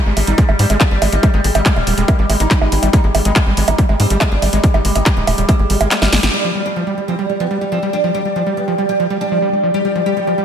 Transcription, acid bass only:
0.06 G#3
0.17 G#3
0.27 G3
0.38 G#3
0.49 G#3
0.59 G3
0.70 G#3
0.91 G3
1.02 G#3
1.12 G#3
1.23 G3
1.34 G#3
1.44 G#3
1.55 G3
1.66 G#3
1.76 G#3
1.87 G3
1.98 G#3
2.19 G3
2.30 G#3
2.40 G#3
2.51 G3
2.61 G#3
2.72 G#3
2.83 G3
2.93 G#3
3.04 G#3
3.15 G3
3.25 G#3
3.47 G3
3.57 G#3
3.68 G#3
3.78 G3
3.89 G#3
4.00 G#3
4.10 G3
4.21 G#3
4.32 G#3
4.42 G3
4.53 G#3
4.64 G#3
4.74 G3
4.85 G#3
4.95 G#3
5.06 G3
5.17 G#3
5.27 G#3
5.38 G3
5.49 G#3
5.59 G#3
5.70 G3
5.81 G#3
5.91 G#3
6.02 G3
6.12 G#3
6.23 G#3
6.34 G3
6.44 F3
6.55 G3
6.66 G3
6.76 F3
6.87 G3
6.98 G3
7.08 F3
7.19 G3
7.30 G3
7.40 F3
7.51 G3
7.61 G3
7.72 F3
7.83 G3
7.93 G3
8.04 F3
8.15 G3
8.25 G3
8.36 F3
8.47 G3
8.57 G3
8.68 F3
8.78 G3
8.89 G3
9.00 F3
9.10 G3
9.21 G3
9.32 F3
9.42 G3
9.53 G3
9.63 F3
9.74 G3
9.85 G3
9.95 F3
10.06 G3
10.17 G3
10.27 F3
10.38 G3

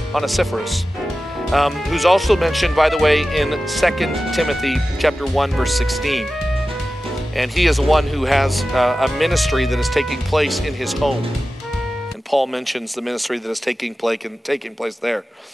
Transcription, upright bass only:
Already playing: G#2
0.34 G2
0.72 F2
0.96 muted upright bass stroke
1.09 C2
1.35 muted upright bass stroke
1.47 D#2
1.85 F2
2.24 D2
2.62 C2
2.87 muted upright bass stroke
2.99 F1
3.37 G#1
3.76 D#2
4.14 C2
4.51 D#2
4.89 C#2
5.14 muted upright bass stroke
5.27 F2
5.65 A#1
5.78 G#1
5.91 F1
6.03 C2
6.42 B1
6.67 muted upright bass stroke
6.80 G#1
7.18 A1
7.56 B1
7.94 E1
8.32 F#1
8.69 G#1
9.07 A#1
9.45 B1
9.83 D#2
10.21 F#2
10.59 G#2
10.97 A#2
11.35 C3
11.73 G#2

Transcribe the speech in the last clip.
Onesiphorus, um, who's also mentioned, by the way, in 2 Timothy chapter 1, verse 16. And he is one who has uh, a ministry that is taking place in his home. And Paul mentions the ministry that is taking place, taking place there.